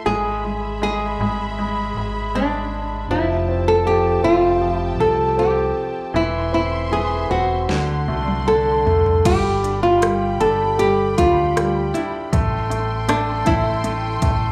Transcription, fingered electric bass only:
0.06 G#1
1.20 G#1
1.96 G#1
3.10 F1
4.23 F1
4.99 C2
6.14 E1
7.30 E1
7.69 D2
8.08 C2
9.25 G1
10.41 G1
11.18 D2
12.33 A1
13.47 A1
14.22 A1

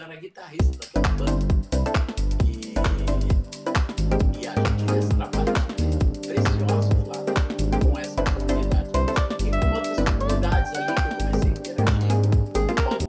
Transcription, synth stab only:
0.96 C4 D4 E4 B4
1.27 C4 D4 E4 C5
1.72 C4 D4 E4 B4
1.86 C4 D4 E4 A4
2.76 C4 D4 E4 B4
3.08 C4 D4 E4 C5
3.66 C4 D4 E4 B4
4.11 G#3 A#3 C4 G4
4.57 G#3 A#3 C4 G4
4.88 G#3 A#3 C4 G#4
5.33 G#3 A#3 C4 G4
5.47 G#3 A#3 C4 F4
6.37 G#3 A#3 C4 G4
6.69 G#3 A#3 C4 G#4
7.27 G#3 A#3 C4 G4
7.72 G#3 A#3 C4 G4
8.18 C4 D4 E4 B4
8.49 C4 D4 E4 C5
8.94 C4 D4 E4 B4
9.08 C4 D4 E4 A4
9.98 C4 D4 E4 B4
10.29 C4 D4 E4 C5
10.88 C4 D4 E4 B4
11.33 G#3 A#3 C4 G4
11.78 G#3 A#3 C4 G4
12.10 G#3 A#3 C4 G#4
12.55 G#3 A#3 C4 G4
12.69 G#3 A#3 C4 F4

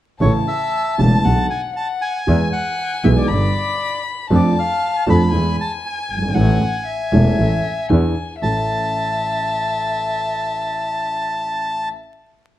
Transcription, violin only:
0.21 A5
1.25 F#5
1.77 F#5
2.27 G#5
3.28 B5
4.31 A5
5.32 G#5
6.34 F#5
6.86 E5
7.89 G#5
8.41 E5

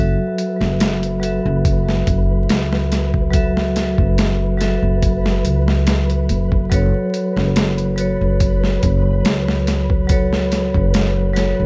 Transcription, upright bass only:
Already playing: F#1
0.60 F#1
1.45 F#1
2.07 F#1
2.49 C#2
3.98 F#1
4.82 F#1
5.45 C#2
6.30 F#1
6.72 F#1
7.36 F#1
8.21 F#1
8.83 F#1
9.25 C#2
10.75 F#1
11.60 F#1

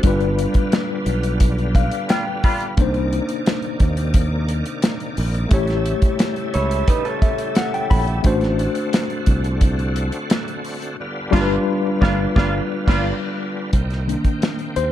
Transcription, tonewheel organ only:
Already playing: D3
0.04 G3 B3 F4
2.78 C3 D#3 A#3 D5
5.50 C#3 G3 A3 E4
8.25 D3 A3 C4 F#4
11.00 D3 G3 B3 F4
13.74 D#3 A#3 C4 G5

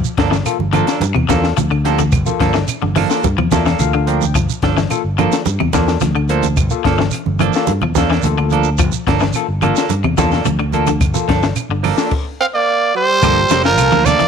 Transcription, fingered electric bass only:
0.18 G1
0.59 G1
1.00 G2
1.15 E2
1.29 E2
1.57 D2
2.13 G1
2.40 G1
2.82 G1
3.24 G2
3.38 E2
3.52 E2
3.79 D2
4.35 G1
4.63 G1
5.04 G1
5.46 G2
5.60 E2
5.73 E2
6.02 D2
6.57 G1
6.85 G1
7.27 G1
7.69 G2
7.83 E2
7.96 E2
8.24 D2
8.80 G1
9.07 G1
9.49 G1
9.90 G2
10.04 E2
10.18 E2
10.45 D2
11.00 G1
11.28 G1
11.69 G1
13.23 G1
13.50 F1
13.78 C2
13.91 D2

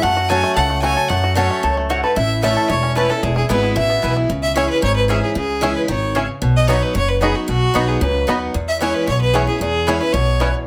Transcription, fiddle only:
0.02 F#5
0.29 G#5
0.55 F#5
0.82 G#5
1.09 F#5
1.36 C#5
2.03 B4
2.16 E5
2.43 E5
2.70 C#5
2.97 B4
3.10 A4
3.23 G#4
3.36 G#4
3.50 B4
3.77 E5
4.43 E5
4.56 C#5
4.69 B4
4.83 C#5
4.96 B4
5.09 G#4
5.23 G#4
5.36 G#4
5.76 B4
5.89 C#5
6.57 D#5
6.69 C#5
6.83 B4
6.95 C#5
7.08 B4
7.21 G#4
7.36 F#4
7.48 F#4
7.88 G#4
8.01 B4
8.68 E5
8.81 C#5
8.94 B4
9.08 C#5
9.21 B4
9.34 G#4
9.47 G#4
9.60 G#4
10.00 B4
10.13 C#5

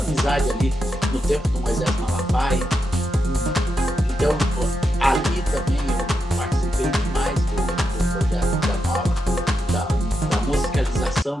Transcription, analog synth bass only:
Already playing: G#1
0.39 F1
0.81 F1
1.24 F1
1.66 F1
2.08 F2
2.50 F1
2.93 F2
3.35 G#1
3.77 F1
4.20 F1
4.62 F1
5.04 F1
5.46 F#1
5.88 F1
6.31 F2
6.73 G#1
7.15 F1
7.57 F1
8.00 F1
8.42 F1
8.84 F2
9.26 F1
9.69 F2
10.11 G#1
10.53 F1
10.95 F1

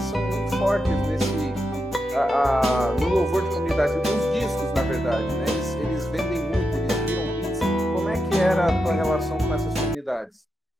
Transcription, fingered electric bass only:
Already playing: C2
0.15 A1
0.85 G1
1.91 B1
2.45 B1
2.98 E2
3.69 D2
4.40 C2
4.76 D2
5.29 D2
5.83 B1
6.54 A1
7.61 E2
8.14 E2
8.69 F#2
9.04 D2
9.40 A1

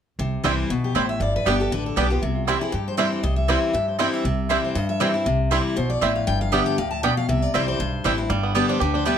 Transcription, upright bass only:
0.19 C2
0.44 C2
0.69 B1
0.95 A1
1.20 G1
1.46 G1
1.71 A1
1.97 B1
2.22 C2
2.73 G2
3.23 C2
3.74 G2
4.24 C2
4.75 G2
5.26 C2
5.77 B1
6.02 A1
6.28 G1
6.78 D2
7.29 C2
7.54 C2
7.79 B1
8.05 A1
8.30 G1
8.81 D2

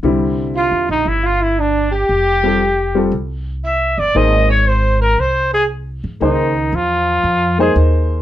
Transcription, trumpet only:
0.57 F4
0.91 D#4
1.08 E4
1.26 F4
1.43 E4
1.60 D4
1.94 G4
3.66 E5
3.99 D5
4.17 D#5
4.51 C#5
4.68 C5
5.02 A#4
5.20 C5
5.54 G#4
6.24 D#4
6.75 F4
7.61 G#4

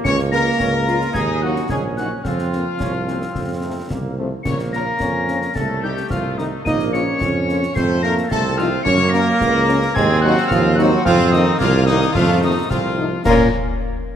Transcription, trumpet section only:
0.05 C#5
0.33 A#4
1.15 G#4
1.42 F#4
1.70 G#4
1.97 F#4
2.25 F4
4.45 C#5
4.73 A#4
5.54 A4
5.83 G4
6.11 F4
6.37 D#4
6.66 D#5
6.92 C#5
7.75 C5
8.03 A#4
8.30 A4
8.58 F4
8.85 C#5
9.12 A#4
9.94 G#4
10.22 F#4
10.50 F4
10.77 F#4
11.05 F4
11.31 D#4
11.60 F4
11.86 D#4
12.13 F4
12.41 D#4
12.69 F4
13.24 A#4

